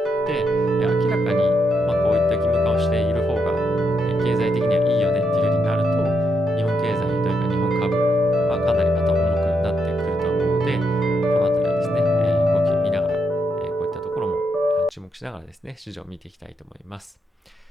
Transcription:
<<
  \new Staff \with { instrumentName = "Harp" } { \time 4/4 \key b \phrygian \tempo 4 = 145 b'8 a'8 b'8 a'8 b'8 c''8 d''8 r8 | e''8 d''8 e''8 d''8 e''8 g'4 a'8 | b'8 a'8 b'8 a'8 b'8 c''8 d''8 r8 | e''8 d''8 e''8 d''8 e''8 g'4 a'8 |
b'8 a'8 b'8 a'8 b'8 c''8 d''8 r8 | e''8 d''8 e''8 d''8 e''8 g'4 a'8 | b'8 a'8 b'8 a'8 b'8 c''8 d''8 r8 | e''8 d''8 e''8 d''8 e''8 g'4 a'8 |
b'8 a'8 b'8 a'8 b'8 c''8 d''8 r8 | }
  \new Staff \with { instrumentName = "Analog synth pad" } { \clef bass \time 4/4 \key b \phrygian << { b'1~ | b'1~ | b'1~ | b'1 |
b'1~ | b'1~ | b'1~ | b'1 |
r1 | } \\ { <b, fis d'>1 | <e, e g'>1 | <b, fis d'>1 | <a, e c'>1 |
<b, fis d'>1 | <e, e g'>1 | <b, fis d'>1 | <a, e c'>1 |
r1 | } >> }
>>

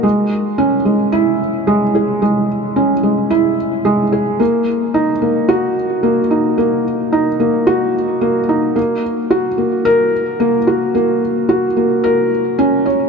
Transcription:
\new Staff \with { instrumentName = "Felt piano" } { \time 4/4 \key cis \dorian \tempo 4 = 110 gis8 r8 cis'8 gis8 e'8 r8 gis8 gis'8 | gis8 r8 cis'8 gis8 e'8 r8 gis8 gis'8 | ais8 r8 dis'8 ais8 fis'8 r8 ais8 dis'8 | ais8 r8 dis'8 ais8 fis'8 r8 ais8 dis'8 |
ais8 r8 fis'8 ais8 ais'8 r8 ais8 fis'8 | ais8 r8 fis'8 ais8 ais'8 r8 cis'8 cis''8 | }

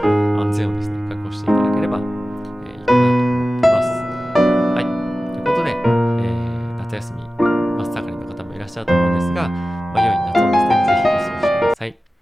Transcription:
\new Staff \with { instrumentName = "Grand piano" } { \time 4/4 \key f \dorian \tempo 4 = 82 << { aes,2 <aes c' ees'>2 | b,2 <fis b d'>2 | bes,2 <bes d' f' bes'' d''' f'''>2 | f,2 <aes c' f'>2 | } \\ { aes'2.~ aes'8 r8 | b'4 e''4 d''4. b'8 | bes'2.~ bes'8 r8 | c''4. g''8 f''16 aes''16 g''16 f''16 ees''8 d''16 bes'16 | } >> }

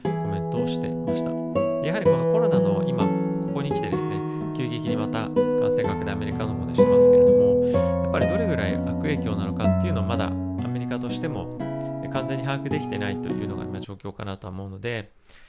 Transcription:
\new Staff \with { instrumentName = "Nylon-string guitar" } { \time 2/4 \key e \major \tempo 4 = 63 << { gis'4. cis''8 | b'4 a'8. gis'16 | fis'4. b'8 | a'4 b'4 |
cis''8 dis''4. | e''4 r4 | e'4 gis'8 fis'8 | } \\ { e8 b8 <b e'>8 e'8 | e8 fis8 <fis cis'>8 cis'8 | dis8 a8 <a b>8 b8 | e,8 b,8 <gis b>8 gis8 |
eis,8 eis8 <b cis'>8 b8 | fis,8 <a cis'>8 b,8 <b dis'>8 | cis8 <a e'>8 b,8 <fis dis'>8 | } >> }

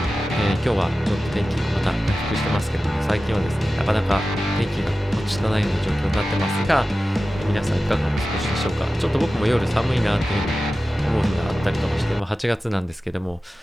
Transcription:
<<
  \new Staff \with { instrumentName = "Distorted electric guitar" } { \clef bass \time 4/4 \key g \mixolydian \tempo 4 = 118 <d, a, d>8 <d, a, d>8 r2. | <d, a, d>8 <d, a, d>8 r2. | <g, d g>8 <g, d g>8 r2. | <g, d g>8 <g, d g>8 r2. |
<d, a, d>8 <d, a, d>8 r2. | <d, a, d>8 <d, a, d>8 r2. | }
  \new Staff \with { instrumentName = "Distorted electric guitar" } { \clef bass \time 4/4 \key g \mixolydian <d, a, d>8 <d, a, d>8 r2. | <d, a, d>8 <d, a, d>8 r2. | <g, d g>8 <g, d g>8 r2. | <g, d g>8 <g, d g>8 r2. |
<d, a, d>8 <d, a, d>8 r2. | <d, a, d>8 <d, a, d>8 r2. | }
  \new Staff \with { instrumentName = "Picked electric bass" } { \clef bass \time 4/4 \key g \mixolydian d,,8 d,,8 d,,8 d,,8 d,,8 d,,8 d,,8 a,,8 | r8 d,8 d,,8 d,8 d,,8 d,,8 d,,8 fis,,8 | g,,8 g,,8 g,,8 g,,8 g,,8 g,,8 g,,8 d,8 | g,,8 g,8 g,,8 g,8 g,,8 g,,8 g,,8 d,8 |
d,,8 d,,8 d,,8 d,,8 d,,8 d,,8 d,,8 a,,8 | d,,8 d,8 d,,8 d,8 d,,8 d,,8 d,,8 a,,8 | }
  \new DrumStaff \with { instrumentName = "Drums" } \drummode { \time 4/4 <cymc bd>8 cymc8 cymc8 cymc8 <cymc sn>8 cymc8 cymc8 cymc8 | <cymc bd>8 cymc8 cymc8 cymc8 <cymc sn>8 cymc8 cymc8 cymc8 | <cymc bd>8 cymc8 cymc16 sn16 cymc8 <cymc sn>8 cymc8 cymc8 cymc8 | <cymc bd>8 cymc8 cymc8 cymc8 <cymc sn>8 cymc8 cymc8 cymc8 |
<cymc bd>8 cymc8 cymc8 cymc8 <cymc sn>8 cymc8 cymc8 cymc8 | <cymc bd>8 cymc8 cymc8 cymc8 <cymc sn>8 cymc8 cymc8 cymc8 | }
>>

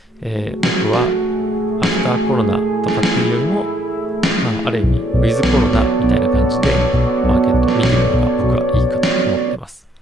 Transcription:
<<
  \new Staff \with { instrumentName = "Analog synth pad" } { \time 4/4 \key fis \minor \tempo 4 = 100 << { <a gis'>1~ | <a gis'>1 | <b fis' a' d''>1~ | <b fis' a' d''>1 | } \\ { fis'1 | e'1 | cis''1~ | cis''1 | } >> }
  \new Staff \with { instrumentName = "Analog synth bass" } { \clef bass \time 4/4 \key fis \minor r1 | r1 | b,,8 b,,8 b,,8 b,,8 b,,8 b,,8 b,,8 b,,8 | b,,8 b,,8 b,,8 b,,8 b,,8 b,,8 r4 | }
  \new DrumStaff \with { instrumentName = "Drums" } \drummode { \time 4/4 r4 sn8 sn8 r4 sn4 | r8. sn16 sn4 r4 sn4 | r4 sn8 sn8 r4 sn4 | r8. sn16 sn4 r4 sn4 | }
>>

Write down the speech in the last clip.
えー、僕は、アフターコロナとかっていうよりも、まあ、ある意味、ウィズコロナみたいな感じで、マーケット見ていくのが僕はいいかと思ってます。